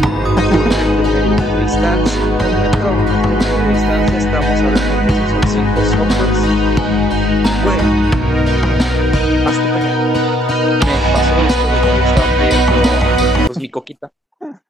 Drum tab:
CC |----------------|----------------|----------------|----------------|
TB |----------------|----------------|----------------|----------------|
SD |----o-------o---|----o-------o---|----o-------o---|----o-----------|
FT |o--o----o-----o-|o--o----o-----o-|o--o----o-----o-|o--o------------|
BD |o-------o-------|o-------o-----o-|o-------o-------|o-----o---------|

CC |x---------------|
TB |x-x-x---x-x-x-x-|
SD |----o-------o---|
FT |o-----o----o-o-o|
BD |o-------o-------|